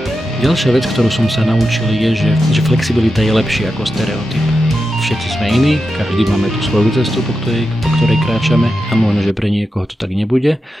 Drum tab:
CC |xxxxxxxx|xxxxxxxx|xxxxxx--|
SD |--o---o-|--oo--o-|--oo----|
BD |oo--o---|oo--o---|oo--o---|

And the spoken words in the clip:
Ďalšia vec, ktorú som sa naučil je, že, že flexibilita je lepšia ako stereotyp. Všetci sme iní, každý máme tú svoju cestu, po ktorej, po ktorej kráčame a možno, že pre niekoho to tak nebude,